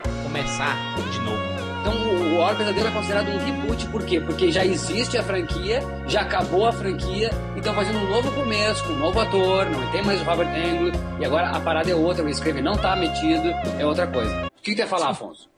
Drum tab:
CC |x-----------|------------|------------|------------|
HH |-xxxxxxxxxxx|xxxxxxxxxxxx|xxxxxxxxxxxx|xxxxxxxxxxxx|
SD |--oo-o---o--|--oo-o---o--|---o-o---o--|---o-----o--|
BD |o-----o-----|o-----o----o|o-----o-----|o-----o----o|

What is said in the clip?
começar de novo, né? Então o, o Hora do Pesadelo é considerado um reboot, por quê? Porque já existe a franquia, já acabou a franquia, e estão fazendo um novo começo, com um novo ator, não tem mais o Robert Englund, e agora a parada é outra, o Scriven não tá metido, é outra coisa. O que, que tu ia falar, Afonso?